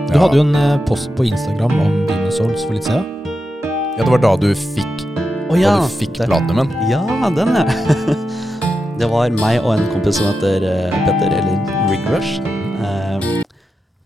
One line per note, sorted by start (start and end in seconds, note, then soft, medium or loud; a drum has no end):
0.00 0.54 D3 medium
0.00 1.69 D3 medium
0.00 0.52 A3 soft
0.00 0.53 D4 soft
0.00 0.54 E4 soft
0.00 1.65 D5 soft
0.17 1.66 A4 soft
0.54 0.93 A#2 soft
0.54 1.77 A3 soft
0.54 1.30 D4 soft
0.54 1.78 E4 soft
0.93 1.31 C3 soft
1.31 1.69 D3 soft
1.31 1.78 D4 soft
1.70 2.85 D#3 medium
1.70 4.01 G3 medium
1.70 2.07 A#4 soft
2.08 2.84 A#3 soft
2.08 2.84 D#4 soft
2.08 2.85 G4 medium
2.08 3.24 A#4 soft
2.49 3.63 G4 soft
2.85 4.08 A#3 soft
2.85 3.62 D#4 soft
2.85 4.09 G4 medium
2.85 muted steel-string acoustic guitar stroke soft
3.25 3.63 A#4 medium
3.63 4.09 D#4 soft
3.63 4.02 G4 soft
4.01 6.27 D3 medium
4.01 6.30 F3 medium
4.41 5.16 D4 soft
4.78 5.55 A3 soft
4.78 5.55 A4 soft
5.16 6.31 F3 medium
5.16 6.27 D4 soft
5.16 6.56 E4 medium
5.55 6.95 A3 soft
5.55 6.27 C5 soft
6.31 8.61 C3 medium
6.31 8.61 E3 medium
6.70 7.46 C4 soft
7.08 7.84 A3 medium
7.08 7.84 A4 soft
7.46 8.57 A3 medium
7.46 8.58 C4 soft
7.46 8.86 E4 medium
7.85 8.69 A3 soft
7.85 8.57 A4 medium
8.61 10.87 D3 medium
8.61 10.91 F3 medium
8.61 tambourine medium
9.00 9.77 D4 soft
9.00 tambourine soft
9.37 10.14 A3 medium
9.37 10.15 A4 medium
9.37 tambourine medium
9.77 10.92 F3 medium
9.77 10.93 D4 medium
9.77 11.00 E4 medium
9.77 tambourine soft
10.14 10.99 A3 medium
10.14 10.87 C5 medium
10.14 tambourine medium
10.91 13.22 C3 medium
10.91 13.21 D3 medium
10.91 12.05 G3 medium
10.91 11.30 D4 medium
10.91 13.18 E4 medium
10.91 11.67 G4 medium
11.31 12.06 D4 medium
11.68 12.44 G3 medium
11.68 11.88 G4 medium
11.88 12.44 A4 soft
12.06 13.17 G3 medium
12.06 13.17 D4 medium
12.06 13.29 E4 medium
12.45 13.29 G3 medium
12.45 13.17 A4 medium
13.21 13.43 A#2 medium
13.21 13.43 F3 medium
13.21 13.43 D4 medium
13.21 13.43 A#4 medium
13.21 tambourine medium